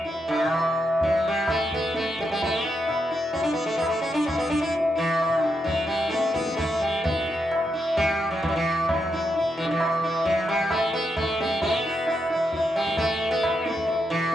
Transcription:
0.00 2.28 E2 soft
0.00 0.45 B2 soft
0.00 1.07 E3 medium
0.04 0.28 E4 soft
0.04 tabla tin medium
0.28 0.50 D3 medium
0.28 tabla na medium
0.46 2.88 B2 medium
0.50 1.02 E3 medium
0.54 tabla na medium
1.01 1.26 F#3 medium
1.01 tabla tin medium
1.01 tabla ge medium
1.07 1.67 E3 medium
1.28 1.50 G3 medium
1.48 1.73 A3 medium
1.48 tabla na medium
1.48 tabla ge medium
1.67 3.47 E3 medium
1.67 tabla ge soft
1.74 1.95 B3 medium
1.94 2.19 A3 medium
1.94 tabla te medium
2.06 tabla te medium
2.19 2.24 G3 medium
2.19 tabla ke medium
2.25 4.68 E2 medium
2.25 2.30 A3 medium
2.30 2.43 G3 medium
2.30 tabla te medium
2.42 2.64 A3 medium
2.42 tabla tin medium
2.42 tabla ge medium
2.64 3.09 B3 medium
2.64 2.86 E4 soft
2.87 5.28 B2 medium
2.87 3.09 E4 soft
2.87 tabla na medium
3.11 3.33 E4 soft
3.33 3.43 C#4 medium
3.33 tabla tin medium
3.33 tabla ge medium
3.43 4.09 E3 medium
3.43 3.53 D4 medium
3.54 3.66 B3 medium
3.66 3.77 A3 medium
3.78 3.88 B3 medium
3.82 tabla na medium
3.82 tabla ge medium
3.89 4.01 A3 medium
4.02 4.13 C#4 medium
4.09 5.86 E3 medium
4.14 4.26 D4 medium
4.26 4.38 C#4 medium
4.26 tabla na medium
4.26 tabla ge medium
4.38 4.50 B3 medium
4.50 4.61 D4 medium
4.50 tabla ge soft
4.62 4.73 E4 medium
4.69 8.82 E2 soft
4.75 tabla tin medium
4.96 5.45 E3 medium
4.96 5.17 E4 soft
5.19 5.41 E4 soft
5.19 tabla na medium
5.28 7.07 B2 medium
5.42 5.69 D3 medium
5.42 5.62 E4 soft
5.64 5.87 F#3 medium
5.64 5.85 E4 soft
5.64 tabla tin medium
5.64 tabla ge medium
5.86 6.48 E3 soft
5.86 6.12 G3 medium
5.86 6.07 E4 soft
6.08 6.34 A3 medium
6.08 6.32 E4 soft
6.14 tabla te medium
6.25 tabla te medium
6.33 6.56 B3 medium
6.33 6.55 E4 soft
6.33 tabla ke medium
6.47 7.66 E3 medium
6.47 tabla te medium
6.56 6.82 A3 medium
6.56 6.79 E4 soft
6.56 tabla na medium
6.56 tabla ge medium
6.81 7.03 G3 medium
6.81 tabla ge soft
7.04 9.40 B2 medium
7.04 7.70 B3 medium
7.04 tabla tin loud
7.04 tabla ge medium
7.27 7.49 E4 soft
7.52 tabla na medium
7.66 8.23 E3 medium
7.73 7.95 E4 soft
7.97 8.30 G3 medium
7.97 tabla tin medium
7.97 tabla ge medium
8.23 10.01 E3 medium
8.31 8.42 F#3 medium
8.43 8.48 E3 medium
8.43 tabla na medium
8.43 tabla ge medium
8.48 8.55 F#3 medium
8.56 8.88 E3 medium
8.83 11.17 E2 medium
8.89 9.31 F#3 medium
8.89 tabla na medium
8.89 tabla ge medium
9.12 9.33 E4 soft
9.12 tabla ge medium
9.34 9.57 E4 soft
9.34 tabla tin medium
9.41 11.76 B2 medium
9.58 9.64 E3 medium
9.64 9.71 D3 medium
9.71 10.25 E3 medium
9.80 tabla na medium
10.01 10.59 E3 medium
10.01 10.25 E4 soft
10.25 10.47 F#3 medium
10.25 tabla tin medium
10.25 tabla ge medium
10.48 10.72 G3 medium
10.48 tabla na medium
10.59 12.36 E3 medium
10.70 10.93 A3 medium
10.70 tabla na medium
10.70 tabla ge medium
10.93 11.16 B3 medium
10.93 tabla te medium
11.17 13.54 E2 medium
11.17 11.38 A3 medium
11.17 tabla na medium
11.17 tabla ge medium
11.41 11.61 G3 medium
11.41 tabla te medium
11.62 12.26 B3 medium
11.62 tabla tin loud
11.62 tabla ge medium
11.77 14.11 B2 medium
11.85 12.05 E4 soft
12.07 12.28 E4 soft
12.07 tabla na medium
12.30 12.51 E4 soft
12.30 tabla na medium
12.36 12.94 E3 medium
12.52 12.74 E4 soft
12.52 tabla tin medium
12.52 tabla ge medium
12.76 12.98 G3 medium
12.76 tabla na medium
12.87 tabla ke medium
12.94 14.35 E3 medium
12.94 13.30 A3 loud
12.94 tabla na medium
12.94 tabla ge medium
13.31 13.72 B3 loud
13.43 tabla na medium
13.43 tabla ge medium
13.54 14.35 E2 medium
13.65 13.86 E4 soft
13.65 tabla te medium
13.72 13.95 A3 loud
13.77 tabla ge medium
13.87 14.08 E4 soft
13.87 tabla tin medium
14.10 14.35 B2 medium
14.10 14.35 E3 medium

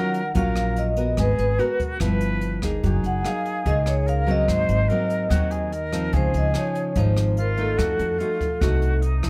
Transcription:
0.00 0.33 D#3 medium
0.00 0.21 F#3 medium
0.00 0.21 C#4 medium
0.00 0.21 F4 medium
0.00 0.34 A#4 loud
0.00 0.39 F#5 loud
0.14 closed hi-hat soft
0.34 1.14 A#1 medium
0.34 1.15 A#2 medium
0.34 0.94 F#3 medium
0.34 0.94 C#4 medium
0.34 0.94 F4 medium
0.34 0.87 A#4 medium
0.34 0.79 F5 medium
0.34 kick medium
0.34 closed hi-hat medium
0.56 cross-stick medium
0.56 closed hi-hat soft
0.76 1.20 D#5 medium
0.76 closed hi-hat soft
0.96 1.56 B3 medium
0.96 1.56 F#4 medium
0.96 1.56 A#4 medium
0.96 closed hi-hat soft
1.17 1.37 G#1 medium
1.17 1.98 G#3 medium
1.17 1.60 G#4 loud
1.17 1.39 B4 medium
1.17 kick medium
1.17 cross-stick medium
1.17 closed hi-hat medium
1.38 1.58 G#1 medium
1.38 1.78 B4 medium
1.38 closed hi-hat soft
1.58 1.97 B3 medium
1.58 2.01 F#4 medium
1.58 1.97 F#4 medium
1.58 1.97 A#4 medium
1.58 closed hi-hat soft
1.80 kick medium
1.80 closed hi-hat soft
2.00 2.79 G1 medium
2.00 2.81 G2 medium
2.00 2.59 F3 medium
2.00 2.59 B3 medium
2.00 2.59 E4 medium
2.00 2.62 B4 loud
2.00 kick medium
2.00 cross-stick medium
2.00 closed hi-hat medium
2.20 closed hi-hat soft
2.41 closed hi-hat soft
2.62 3.21 A#3 medium
2.62 3.21 D#4 medium
2.62 3.22 G#4 medium
2.62 kick soft
2.62 cross-stick medium
2.62 closed hi-hat soft
2.83 3.02 F#1 medium
2.83 3.64 F#3 medium
2.83 4.08 G#4 loud
2.83 kick medium
2.83 closed hi-hat medium
3.03 3.23 F#1 medium
3.03 3.26 F#5 medium
3.03 closed hi-hat soft
3.25 3.63 A#3 medium
3.25 3.63 D#4 medium
3.25 3.63 G#4 medium
3.25 3.67 F5 medium
3.25 cross-stick medium
3.25 closed hi-hat soft
3.45 closed hi-hat soft
3.65 4.44 C#2 medium
3.65 4.46 C#3 medium
3.65 4.24 A#3 soft
3.65 4.24 D#4 medium
3.65 4.24 G#4 medium
3.65 3.86 D#5 medium
3.65 kick medium
3.65 closed hi-hat medium
3.86 4.08 C#5 medium
3.86 cross-stick medium
3.86 closed hi-hat soft
4.06 4.49 A#4 loud
4.06 4.29 F5 medium
4.06 closed hi-hat soft
4.27 4.86 F#3 medium
4.27 4.86 A#3 medium
4.27 4.86 C4 medium
4.27 closed hi-hat soft
4.31 5.90 D#5 medium
4.48 4.67 G#1 medium
4.48 5.29 G#2 medium
4.48 4.90 C5 loud
4.48 kick medium
4.48 cross-stick medium
4.48 closed hi-hat medium
4.69 4.88 G#1 medium
4.69 closed hi-hat soft
4.88 5.27 F#3 medium
4.88 5.28 A#3 medium
4.88 5.28 C4 medium
4.88 5.31 A#4 loud
4.88 closed hi-hat soft
5.10 closed hi-hat soft
5.29 6.09 D#2 medium
5.29 6.11 D#3 medium
5.29 5.71 F#3 medium
5.29 5.71 A#3 medium
5.29 5.72 C4 medium
5.29 5.52 F#4 medium
5.29 kick medium
5.29 cross-stick medium
5.29 closed hi-hat medium
5.51 5.74 G#4 medium
5.51 closed hi-hat soft
5.72 6.15 A#4 loud
5.72 closed hi-hat soft
5.92 6.51 F3 medium
5.92 6.51 C4 medium
5.92 6.51 D#4 medium
5.92 cross-stick medium
5.92 closed hi-hat soft
6.13 6.32 C#2 loud
6.13 6.94 C#3 medium
6.13 7.10 G#4 loud
6.13 6.36 C5 medium
6.13 kick medium
6.13 closed hi-hat medium
6.34 6.53 C#2 medium
6.34 6.46 D#5 medium
6.34 closed hi-hat soft
6.54 6.92 F3 medium
6.54 6.93 D#4 medium
6.54 6.98 C#5 medium
6.54 cross-stick medium
6.54 closed hi-hat soft
6.75 closed hi-hat soft
6.96 7.74 G#1 medium
6.96 7.76 G#2 medium
6.96 7.37 F3 medium
6.96 7.37 C4 medium
6.96 7.37 D#4 medium
6.96 7.40 C5 medium
6.96 kick medium
6.96 closed hi-hat medium
7.17 cross-stick medium
7.17 closed hi-hat soft
7.36 7.79 F4 medium
7.36 closed hi-hat soft
7.40 7.60 A#4 medium
7.57 8.16 A3 medium
7.57 8.16 D#4 medium
7.57 closed hi-hat soft
7.61 9.00 A4 medium
7.77 7.98 F2 medium
7.77 8.59 F3 medium
7.77 8.20 F#4 medium
7.77 kick medium
7.77 cross-stick medium
7.77 closed hi-hat medium
7.99 8.18 F2 medium
7.99 closed hi-hat soft
8.18 8.46 A3 medium
8.18 8.46 D#4 medium
8.18 8.62 F4 medium
8.18 8.47 F#4 medium
8.18 closed hi-hat soft
8.41 kick soft
8.41 closed hi-hat soft
8.60 9.29 C2 medium
8.60 9.29 C3 medium
8.60 9.02 A3 soft
8.60 9.02 D#4 medium
8.60 9.03 F#4 medium
8.60 9.02 F#4 medium
8.60 kick medium
8.60 cross-stick medium
8.60 closed hi-hat medium
8.82 closed hi-hat soft
9.01 9.29 D#4 medium
9.01 closed hi-hat soft
9.23 9.29 F3 medium
9.23 9.29 C4 medium
9.23 9.29 E4 medium
9.23 kick medium
9.23 cross-stick medium
9.23 closed hi-hat soft

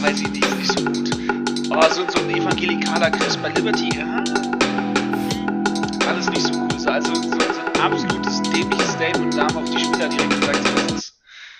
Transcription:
0.00 0.46 E1 medium
0.00 11.02 E4 medium
0.00 11.02 B4 medium
0.07 cross-stick medium
0.07 closed hi-hat medium
0.17 5.77 G5 medium
0.17 tambourine medium
0.25 11.02 F#5 medium
0.25 kick medium
0.25 cross-stick medium
0.25 closed hi-hat soft
0.34 tambourine soft
0.42 0.76 D#1 medium
0.42 snare loud
0.42 closed hi-hat medium
0.52 cross-stick medium
0.69 cross-stick medium
0.77 1.81 G1 loud
0.77 closed hi-hat medium
0.86 cross-stick medium
0.94 tambourine soft
1.12 kick loud
1.12 cross-stick medium
1.12 closed hi-hat medium
1.29 cross-stick medium
1.47 cross-stick medium
1.47 closed hi-hat medium
1.56 tambourine medium
1.64 closed hi-hat soft
1.74 cross-stick medium
1.82 snare loud
1.82 closed hi-hat medium
1.91 cross-stick medium
2.08 cross-stick medium
2.16 2.50 G1 medium
2.16 snare medium
2.16 closed hi-hat medium
2.34 cross-stick soft
2.51 3.55 E1 medium
2.51 kick loud
2.51 cross-stick medium
2.51 closed hi-hat medium
2.69 cross-stick medium
2.86 closed hi-hat medium
2.96 cross-stick medium
2.96 tambourine medium
3.03 kick medium
3.03 closed hi-hat soft
3.13 cross-stick medium
3.13 tambourine soft
3.21 snare loud
3.21 closed hi-hat medium
3.31 cross-stick medium
3.56 4.60 G1 loud
3.56 cross-stick medium
3.56 closed hi-hat medium
3.73 cross-stick medium
3.73 tambourine soft
3.91 kick loud
3.91 cross-stick soft
3.91 closed hi-hat medium
4.18 cross-stick soft
4.26 closed hi-hat medium
4.35 cross-stick medium
4.35 tambourine medium
4.43 closed hi-hat soft
4.53 cross-stick soft
4.61 5.30 E1 loud
4.61 snare loud
4.61 closed hi-hat medium
4.78 cross-stick soft
4.96 cross-stick medium
4.96 snare medium
4.96 closed hi-hat medium
5.13 cross-stick soft
5.31 6.04 E1 loud
5.31 kick loud
5.31 closed hi-hat medium
5.48 cross-stick medium
5.66 cross-stick medium
5.66 closed hi-hat medium
5.75 11.02 B5 medium
5.75 tambourine medium
5.83 kick medium
5.83 cross-stick soft
5.83 closed hi-hat soft
5.93 tambourine soft
6.01 6.34 D#1 loud
6.01 snare loud
6.01 closed hi-hat medium
6.10 cross-stick soft
6.27 cross-stick medium
6.35 7.39 G1 loud
6.35 closed hi-hat medium
6.45 cross-stick medium
6.53 tambourine soft
6.70 kick loud
6.70 cross-stick medium
6.70 closed hi-hat medium
6.87 cross-stick medium
7.05 cross-stick medium
7.05 closed hi-hat medium
7.15 tambourine medium
7.23 closed hi-hat soft
7.32 cross-stick medium
7.40 snare loud
7.40 closed hi-hat medium
7.50 cross-stick medium
7.67 cross-stick medium
7.75 8.09 G1 loud
7.75 snare medium
7.75 closed hi-hat medium
7.92 cross-stick medium
8.10 9.13 E1 loud
8.10 kick loud
8.10 cross-stick medium
8.10 closed hi-hat medium
8.27 cross-stick medium
8.44 closed hi-hat medium
8.54 cross-stick medium
8.54 tambourine medium
8.62 kick medium
8.62 closed hi-hat soft
8.72 cross-stick medium
8.72 tambourine soft
8.79 snare loud
8.79 closed hi-hat medium
8.89 cross-stick medium
9.14 10.18 G1 loud
9.14 cross-stick medium
9.14 closed hi-hat medium
9.32 tambourine soft
9.41 cross-stick medium
9.49 kick loud
9.49 cross-stick medium
9.49 closed hi-hat medium
9.67 closed hi-hat soft
9.76 cross-stick medium
9.84 closed hi-hat medium
9.93 cross-stick medium
9.93 tambourine medium
10.01 closed hi-hat soft
10.11 tambourine soft
10.19 10.88 E1 medium
10.19 snare medium
10.19 closed hi-hat medium
10.31 snare medium
10.36 closed hi-hat soft
10.42 snare medium
10.46 kick medium
10.54 snare medium
10.54 closed hi-hat medium
10.65 snare loud
10.71 closed hi-hat soft
10.77 snare loud
10.88 11.02 E1 medium
10.88 kick loud
10.88 closed hi-hat medium

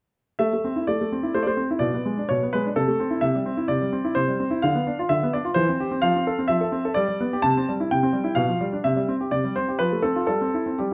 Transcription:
0.39 0.51 A3 soft
0.39 0.83 E5 medium
0.53 0.65 A3 soft
0.64 0.77 C4 soft
0.76 0.89 E4 soft
0.87 1.00 A3 soft
0.87 1.35 D5 medium
1.01 1.13 A3 soft
1.12 1.25 C4 soft
1.23 1.36 E4 soft
1.34 1.45 A3 soft
1.34 1.42 C5 medium
1.43 1.59 A3 soft
1.43 1.50 D5 medium
1.47 1.68 C5 medium
1.57 1.70 C4 soft
1.71 1.83 E4 soft
1.79 1.93 B2 soft
1.79 2.28 D5 medium
1.94 2.07 B3 soft
2.05 2.18 G#3 soft
2.18 2.30 D4 soft
2.29 2.42 B2 soft
2.29 2.43 C#5 medium
2.43 2.55 B3 soft
2.53 2.66 G#3 soft
2.53 2.67 B4 medium
2.66 2.77 D4 soft
2.76 2.88 C3 soft
2.76 3.23 A4 medium
2.88 3.01 A3 soft
3.00 3.12 C4 soft
3.10 3.23 E4 soft
3.21 3.34 C3 medium
3.21 3.65 E5 medium
3.35 3.48 G3 soft
3.46 3.59 C4 soft
3.57 3.70 E4 soft
3.68 3.81 C3 soft
3.68 4.16 D5 medium
3.82 3.94 G3 soft
3.92 4.05 C4 soft
4.05 4.17 E4 soft
4.15 4.28 C3 soft
4.15 4.63 C5 medium
4.28 4.41 G3 soft
4.40 4.52 C4 soft
4.51 4.63 E4 soft
4.62 4.75 D3 medium
4.62 5.10 F5 medium
4.75 4.87 B3 soft
4.87 4.99 D4 soft
4.99 5.11 F4 soft
5.09 5.21 D3 soft
5.09 5.33 E5 medium
5.23 5.35 B3 soft
5.33 5.46 D4 soft
5.33 5.47 D5 medium
5.45 5.57 F4 soft
5.54 5.68 E3 medium
5.54 6.02 C5 medium
5.69 5.81 C4 soft
5.80 5.92 G4 soft
5.91 6.03 C4 soft
6.02 6.14 F3 medium
6.02 6.45 F5 medium
6.16 6.28 C4 soft
6.27 6.39 A4 soft
6.39 6.51 C4 soft
6.48 6.61 F3 soft
6.48 6.91 E5 medium
6.61 6.73 A4 soft
6.72 6.85 C4 soft
6.85 6.97 A4 soft
6.94 7.07 G3 medium
6.94 7.39 D5 medium
7.21 7.33 B3 soft
7.33 7.44 G4 soft
7.42 7.55 C3 medium
7.42 7.71 A5 medium
7.57 7.69 C4 soft
7.69 7.80 G3 soft
7.80 7.92 E4 soft
7.91 8.03 C3 soft
7.91 8.34 G5 medium
8.03 8.15 C4 soft
8.13 8.26 G3 soft
8.24 8.37 E4 soft
8.35 8.48 B2 medium
8.35 8.64 F5 medium
8.49 8.61 F3 soft
8.61 8.73 G3 soft
8.73 8.85 D4 soft
8.84 8.96 C3 medium
8.84 9.13 E5 medium
8.96 9.09 G3 soft
9.08 9.21 C4 soft
9.21 9.33 G4 soft
9.31 9.43 C3 soft
9.31 9.55 D5 medium
9.44 9.57 G3 soft
9.56 9.69 C4 soft
9.56 9.80 C5 medium
9.68 9.80 G4 soft
9.79 9.92 F3 soft
9.79 10.01 B4 medium
9.92 10.05 A3 soft
10.02 10.17 C4 soft
10.02 10.25 A4 medium
10.16 10.28 F4 soft
10.27 10.40 G3 soft
10.27 10.78 A4 medium
10.41 10.54 C4 soft
10.54 10.67 E4 soft
10.66 10.79 C4 soft
10.78 10.91 G3 soft
10.78 10.93 G4 soft

